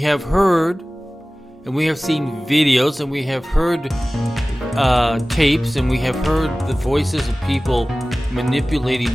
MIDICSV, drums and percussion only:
0, 0, Header, 1, 2, 480
1, 0, Start_track
1, 0, Key_signature, -5, "minor"
1, 0, Tempo, 468750
1, 159, Time_signature, 4, 2, 24, 8
1, 9355, End_track
2, 0, Start_track
2, 0, Title_t, "Drums"
2, 3998, Note_on_c, 9, 36, 113
2, 3999, Note_on_c, 9, 42, 79
2, 3999, Note_on_c, 9, 49, 98
2, 4101, Note_off_c, 9, 36, 0
2, 4101, Note_off_c, 9, 42, 0
2, 4101, Note_off_c, 9, 49, 0
2, 4119, Note_on_c, 9, 42, 49
2, 4221, Note_off_c, 9, 42, 0
2, 4359, Note_on_c, 9, 42, 64
2, 4462, Note_off_c, 9, 42, 0
2, 4478, Note_on_c, 9, 39, 101
2, 4479, Note_on_c, 9, 36, 120
2, 4479, Note_on_c, 9, 42, 77
2, 4484, Note_on_c, 9, 38, 80
2, 4581, Note_off_c, 9, 36, 0
2, 4581, Note_off_c, 9, 39, 0
2, 4582, Note_off_c, 9, 42, 0
2, 4586, Note_off_c, 9, 38, 0
2, 4597, Note_on_c, 9, 42, 50
2, 4700, Note_off_c, 9, 42, 0
2, 4840, Note_on_c, 9, 42, 55
2, 4942, Note_off_c, 9, 42, 0
2, 4957, Note_on_c, 9, 42, 66
2, 4959, Note_on_c, 9, 36, 115
2, 5060, Note_off_c, 9, 42, 0
2, 5062, Note_off_c, 9, 36, 0
2, 5080, Note_on_c, 9, 42, 54
2, 5182, Note_off_c, 9, 42, 0
2, 5318, Note_on_c, 9, 42, 55
2, 5421, Note_off_c, 9, 42, 0
2, 5437, Note_on_c, 9, 36, 104
2, 5439, Note_on_c, 9, 39, 104
2, 5439, Note_on_c, 9, 42, 75
2, 5444, Note_on_c, 9, 38, 80
2, 5540, Note_off_c, 9, 36, 0
2, 5541, Note_off_c, 9, 39, 0
2, 5541, Note_off_c, 9, 42, 0
2, 5547, Note_off_c, 9, 38, 0
2, 5558, Note_on_c, 9, 42, 50
2, 5661, Note_off_c, 9, 42, 0
2, 5799, Note_on_c, 9, 42, 49
2, 5902, Note_off_c, 9, 42, 0
2, 5919, Note_on_c, 9, 36, 113
2, 5920, Note_on_c, 9, 42, 79
2, 6021, Note_off_c, 9, 36, 0
2, 6022, Note_off_c, 9, 42, 0
2, 6040, Note_on_c, 9, 42, 51
2, 6143, Note_off_c, 9, 42, 0
2, 6281, Note_on_c, 9, 42, 63
2, 6384, Note_off_c, 9, 42, 0
2, 6399, Note_on_c, 9, 36, 122
2, 6399, Note_on_c, 9, 39, 108
2, 6400, Note_on_c, 9, 42, 74
2, 6404, Note_on_c, 9, 38, 82
2, 6501, Note_off_c, 9, 39, 0
2, 6502, Note_off_c, 9, 36, 0
2, 6502, Note_off_c, 9, 42, 0
2, 6507, Note_off_c, 9, 38, 0
2, 6517, Note_on_c, 9, 42, 51
2, 6620, Note_off_c, 9, 42, 0
2, 6759, Note_on_c, 9, 42, 51
2, 6861, Note_off_c, 9, 42, 0
2, 6878, Note_on_c, 9, 42, 62
2, 6880, Note_on_c, 9, 36, 108
2, 6980, Note_off_c, 9, 42, 0
2, 6982, Note_off_c, 9, 36, 0
2, 7000, Note_on_c, 9, 42, 56
2, 7103, Note_off_c, 9, 42, 0
2, 7238, Note_on_c, 9, 42, 58
2, 7341, Note_off_c, 9, 42, 0
2, 7358, Note_on_c, 9, 36, 109
2, 7359, Note_on_c, 9, 39, 103
2, 7359, Note_on_c, 9, 42, 74
2, 7365, Note_on_c, 9, 38, 86
2, 7460, Note_off_c, 9, 36, 0
2, 7461, Note_off_c, 9, 42, 0
2, 7462, Note_off_c, 9, 39, 0
2, 7467, Note_off_c, 9, 38, 0
2, 7478, Note_on_c, 9, 42, 51
2, 7581, Note_off_c, 9, 42, 0
2, 7719, Note_on_c, 9, 42, 48
2, 7821, Note_off_c, 9, 42, 0
2, 7838, Note_on_c, 9, 42, 81
2, 7839, Note_on_c, 9, 36, 114
2, 7941, Note_off_c, 9, 42, 0
2, 7942, Note_off_c, 9, 36, 0
2, 7959, Note_on_c, 9, 42, 50
2, 8062, Note_off_c, 9, 42, 0
2, 8200, Note_on_c, 9, 42, 65
2, 8303, Note_off_c, 9, 42, 0
2, 8319, Note_on_c, 9, 39, 109
2, 8320, Note_on_c, 9, 36, 118
2, 8320, Note_on_c, 9, 42, 76
2, 8324, Note_on_c, 9, 38, 83
2, 8421, Note_off_c, 9, 39, 0
2, 8422, Note_off_c, 9, 36, 0
2, 8422, Note_off_c, 9, 42, 0
2, 8426, Note_off_c, 9, 38, 0
2, 8438, Note_on_c, 9, 42, 52
2, 8540, Note_off_c, 9, 42, 0
2, 8680, Note_on_c, 9, 42, 54
2, 8782, Note_off_c, 9, 42, 0
2, 8799, Note_on_c, 9, 42, 66
2, 8800, Note_on_c, 9, 36, 104
2, 8901, Note_off_c, 9, 42, 0
2, 8903, Note_off_c, 9, 36, 0
2, 8921, Note_on_c, 9, 42, 54
2, 9023, Note_off_c, 9, 42, 0
2, 9159, Note_on_c, 9, 42, 57
2, 9261, Note_off_c, 9, 42, 0
2, 9278, Note_on_c, 9, 36, 105
2, 9280, Note_on_c, 9, 39, 106
2, 9280, Note_on_c, 9, 42, 76
2, 9286, Note_on_c, 9, 38, 85
2, 9355, Note_off_c, 9, 36, 0
2, 9355, Note_off_c, 9, 38, 0
2, 9355, Note_off_c, 9, 39, 0
2, 9355, Note_off_c, 9, 42, 0
2, 9355, End_track
0, 0, End_of_file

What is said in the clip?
have heard and we have seen videos and we have heard uh, tapes and we have heard the voices of people manipulating